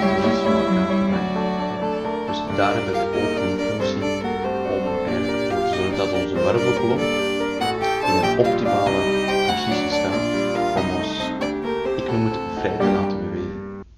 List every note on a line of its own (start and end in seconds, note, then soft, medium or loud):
0.00 1.15 C#2 medium
0.00 0.21 G3 soft
0.00 0.10 G3 medium
0.00 0.21 E4 medium
0.00 0.46 G4 medium
0.00 0.21 C#5 medium
0.00 1.10 E5 medium
0.23 0.43 G3 soft
0.23 0.32 A#3 medium
0.23 0.43 E4 soft
0.23 0.43 C#5 medium
0.45 0.65 G3 medium
0.45 0.53 A3 medium
0.45 1.14 E4 medium
0.45 0.65 E4 soft
0.45 0.65 C#5 medium
0.66 0.88 F#3 medium
0.66 0.87 G3 soft
0.66 0.87 E4 soft
0.66 0.87 C#5 soft
0.89 1.14 G3 medium
0.89 1.10 G3 soft
0.89 1.10 E4 soft
0.89 1.10 C#5 soft
1.12 1.35 D2 soft
1.12 1.82 F#3 medium
1.12 1.78 F#4 medium
1.12 2.27 D5 medium
1.35 1.56 A3 soft
1.35 1.56 D4 soft
1.35 1.57 A4 soft
1.59 1.79 A3 soft
1.59 1.80 D4 soft
1.59 1.80 A4 soft
1.81 2.02 A3 soft
1.81 2.03 D4 soft
1.81 2.06 A4 medium
1.81 2.03 A4 soft
2.04 2.25 A3 soft
2.04 2.25 D4 soft
2.04 2.26 A4 soft
2.04 2.28 A#4 medium
2.27 2.48 A3 soft
2.27 2.48 D4 soft
2.27 2.49 A4 medium
2.27 2.49 A4 soft
2.49 3.76 G2 soft
2.49 2.91 D4 medium
2.49 3.76 A#4 medium
2.49 2.90 D5 medium
2.72 3.06 A#4 soft
2.93 3.02 F4 soft
2.93 3.28 G4 soft
2.93 3.02 F5 medium
3.14 3.50 A#3 soft
3.14 3.38 D#4 medium
3.14 3.39 D#5 medium
3.37 3.71 D4 soft
3.37 3.58 D4 medium
3.37 3.57 D5 medium
3.58 3.66 D4 medium
3.58 3.80 A#4 soft
3.58 3.79 D5 medium
3.79 5.04 G2 soft
3.79 4.03 C4 medium
3.79 4.45 A4 medium
3.79 3.88 C5 medium
4.01 4.22 D4 medium
4.01 4.36 A4 soft
4.01 4.23 D5 medium
4.23 4.31 A#3 soft
4.23 4.57 F#4 soft
4.23 4.45 A#4 medium
4.44 4.78 A3 soft
4.44 5.08 C4 medium
4.44 4.67 G4 medium
4.44 5.09 C5 medium
4.65 4.99 D4 soft
4.65 4.86 F#4 soft
4.86 5.10 A4 medium
4.86 5.08 A4 soft
5.07 6.31 A#2 soft
5.07 5.53 D4 medium
5.07 5.72 G4 medium
5.07 5.52 D5 medium
5.29 5.63 A#4 soft
5.51 5.74 F4 medium
5.51 5.85 G4 soft
5.51 5.74 F5 medium
5.72 6.06 A#3 soft
5.72 5.95 D#4 medium
5.72 6.37 G4 medium
5.72 5.92 D#5 medium
5.93 6.14 D4 medium
5.93 6.27 D4 soft
5.93 6.14 D5 medium
6.14 6.34 D4 medium
6.14 6.36 A#4 soft
6.14 6.23 D5 medium
6.35 7.57 G2 soft
6.35 6.43 C4 medium
6.35 6.98 A#4 medium
6.35 6.56 C5 medium
6.56 6.78 D4 medium
6.56 6.90 A#4 medium
6.56 6.78 D5 medium
6.77 6.99 A#3 medium
6.77 7.11 G4 soft
6.77 6.98 A#4 medium
6.97 7.32 A#3 soft
6.97 7.62 D4 medium
6.97 7.21 A4 medium
6.97 7.60 D5 medium
7.19 7.53 D4 soft
7.19 7.39 G4 medium
7.39 7.47 A#4 medium
7.39 7.61 A#4 medium
7.60 8.21 A1 medium
7.60 7.80 F#4 medium
7.60 8.25 A4 medium
7.60 7.69 F#5 medium
7.80 8.15 A3 soft
7.80 8.04 G4 medium
7.80 8.02 G5 medium
8.02 8.21 D4 soft
8.02 8.24 A4 medium
8.02 8.22 C5 soft
8.02 8.23 A5 medium
8.23 8.83 A#1 medium
8.23 8.42 G4 medium
8.23 8.85 G4 medium
8.23 8.31 G5 medium
8.42 8.77 G3 soft
8.42 8.63 F4 medium
8.42 8.53 F5 medium
8.65 8.84 D4 soft
8.65 8.73 F4 medium
8.65 8.84 D5 medium
8.65 8.88 F5 medium
8.85 9.46 C2 medium
8.85 9.29 D#4 medium
8.85 9.47 G4 medium
8.85 9.30 D#5 medium
9.07 9.40 G3 soft
9.28 9.46 D#4 soft
9.28 9.49 G4 medium
9.28 9.47 C5 soft
9.28 9.50 G5 medium
9.47 10.10 D2 medium
9.47 9.69 F#4 medium
9.47 10.11 F#4 medium
9.47 9.73 F#5 medium
9.68 10.04 F#3 soft
9.68 9.89 D4 medium
9.68 9.91 D5 medium
9.90 10.10 D4 medium
9.90 10.10 D4 soft
9.90 10.10 A4 soft
9.90 10.10 D5 medium
10.11 10.75 A#1 soft
10.11 10.53 D4 medium
10.11 10.78 F4 medium
10.11 10.57 D5 medium
10.34 10.68 G3 soft
10.54 10.74 D4 soft
10.54 10.75 F4 medium
10.54 10.74 A#4 soft
10.54 10.79 F5 medium
10.75 11.39 C2 medium
10.75 11.17 D#4 medium
10.75 11.40 D#4 medium
10.75 11.18 D#5 medium
10.98 11.32 A3 soft
11.19 11.39 C4 soft
11.19 11.39 D#4 medium
11.19 11.39 A4 soft
11.19 11.27 D#5 medium
11.39 12.06 D2 soft
11.39 11.62 D4 medium
11.39 12.10 G4 medium
11.39 11.49 D5 medium
11.63 11.99 A3 soft
11.63 11.71 A#3 soft
11.63 11.87 A#4 medium
11.85 11.93 C4 soft
11.85 12.06 C4 soft
11.85 12.06 G4 soft
11.85 12.11 C5 medium
12.08 12.77 D2 soft
12.08 12.78 A3 soft
12.08 12.44 F#4 soft
12.08 12.80 A4 medium
12.32 12.70 C4 soft
12.56 12.77 D#4 soft
12.56 12.77 F#4 soft
12.79 13.05 G2 soft
12.79 13.04 G3 medium
12.79 13.05 G3 soft
12.79 13.05 A#3 medium
12.79 13.05 A#3 soft
12.79 13.05 D4 soft
12.79 13.05 G4 soft
12.79 13.05 G4 medium
12.79 13.05 D5 soft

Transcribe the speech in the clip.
positie van elkaar te brengen. Ja. Dus daar hebben zij ook hun functie om eigenlijk voor te zorgen dat onze wervelkolom in een optimale positie staat om ons, ik noem het, vrij te laten bewegen.